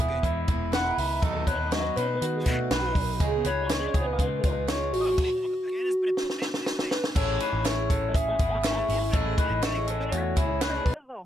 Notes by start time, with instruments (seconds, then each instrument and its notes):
Already playing: soft synth lead E5
0.00 picked electric bass E1, clean electric guitar B3 G#4, steel-string acoustic guitar B3 E4 B4
0.23 picked electric bass E2, clean electric guitar G#3 E4, kick, closed hi-hat
0.48 picked electric bass E1, clean electric guitar G#3 E4, steel-string acoustic guitar B3 E4 B4, kick, closed hi-hat
0.72 steel-string acoustic guitar G#3 B3 E4 B4, clean electric guitar E4 B4, soft synth lead F#5, snare, closed hi-hat
0.98 picked electric bass C#2, soft synth lead E5, open hi-hat
1.22 picked electric bass D#2, steel-string acoustic guitar D#3 F#3 B3 D#4 B4, clean electric guitar D#4 A4, soft synth lead D#5, kick, closed hi-hat
1.47 picked electric bass D#2, steel-string acoustic guitar B3 D#4 B4, clean electric guitar D#4 B4, soft synth lead C#5, kick, closed hi-hat
1.71 steel-string acoustic guitar F#3 B3 D#4 B4, clean electric guitar F#4 C#5, soft synth lead D#5, snare, closed hi-hat
1.96 picked electric bass B2, steel-string acoustic guitar B3 D#4 B4, clean electric guitar D#4 B4, soft synth lead B4, closed hi-hat
2.22 picked electric bass D#3, clean electric guitar B3 F#4, closed hi-hat
2.46 picked electric bass B2, clean electric guitar A3 F#4, steel-string acoustic guitar B3 D#4 B4, kick, closed hi-hat
2.71 picked electric bass B1, steel-string acoustic guitar F#3 B3 D#4 B4, clean electric guitar D#4 B4, snare, closed hi-hat
2.95 picked electric bass B1, kick, open hi-hat
3.20 picked electric bass C#2, steel-string acoustic guitar C#3 G#3 D#4 F4 G#4, clean electric guitar C#4 G#4, kick, closed hi-hat
3.45 picked electric bass C#2, clean electric guitar D#4 B4, steel-string acoustic guitar D#4 F4 G#4, soft synth lead C#5, closed hi-hat
3.69 steel-string acoustic guitar G#3 D#4 F4 G#4, clean electric guitar F4 C#5, snare, closed hi-hat
3.94 picked electric bass C#2, clean electric guitar B3 G#4, steel-string acoustic guitar D#4 F4 G#4, kick, closed hi-hat
4.06 soft synth lead B4
4.19 picked electric bass C#3, clean electric guitar G#3 F4, kick, closed hi-hat
4.43 picked electric bass C#2, clean electric guitar G#3 F4, steel-string acoustic guitar D#4 F4 G#4, kick, closed hi-hat
4.67 steel-string acoustic guitar G#3 D#4 F4 G#4, clean electric guitar F4 C#5, soft synth lead C#5, snare, closed hi-hat
4.93 picked electric bass A1, soft synth lead F#4, open hi-hat
5.18 kick, crash
6.17 snare
6.30 snare
6.42 snare
6.54 snare
6.66 snare
6.79 snare
6.91 soft synth lead B4, snare
7.04 snare
7.15 picked electric bass A1, steel-string acoustic guitar A3 C#4 E4 G#4, clean electric guitar C#4 A4, soft synth lead C#5, kick, crash
7.40 clean electric guitar D#4 B4, closed hi-hat
7.53 picked electric bass A1
7.64 steel-string acoustic guitar A3 C#4 E4 G#4, clean electric guitar E4 C#5, soft synth lead C#5, snare, clap, closed hi-hat
7.90 clean electric guitar C#4 A4, kick, closed hi-hat
8.14 clean electric guitar C#4 G#4, soft synth lead E5, kick, closed hi-hat
8.39 picked electric bass G#1, clean electric guitar B3 G#4, steel-string acoustic guitar C#4 E4 G#4, kick, closed hi-hat
8.63 steel-string acoustic guitar A3 C#4 E4 G#4, clean electric guitar E4 C#5, snare, clap, closed hi-hat
8.88 picked electric bass G#1, steel-string acoustic guitar C#4 E4 G#4, open hi-hat
9.13 picked electric bass A1, steel-string acoustic guitar A3 C#4 E4 G#4, clean electric guitar C#4 A4, soft synth lead D#5, kick, closed hi-hat
9.38 clean electric guitar D#4 B4, kick, closed hi-hat
9.50 picked electric bass A1
9.62 steel-string acoustic guitar A3 C#4 E4 G#4, clean electric guitar E4 C#5, snare, clap, closed hi-hat
9.87 clean electric guitar C#4 A4, closed hi-hat
10.11 picked electric bass E2, clean electric guitar A3 F#4, soft synth lead C#5, closed hi-hat
10.36 picked electric bass C#2, clean electric guitar G#3 E4, steel-string acoustic guitar C#4 E4 G#4, kick, closed hi-hat
10.61 steel-string acoustic guitar A3 C#4 E4 G#4, clean electric guitar D#4 B4, snare, clap, closed hi-hat
10.85 picked electric bass B1, steel-string acoustic guitar B3 D#4 A4, soft synth lead B4, kick, open hi-hat
10.89 steel-string acoustic guitar F#3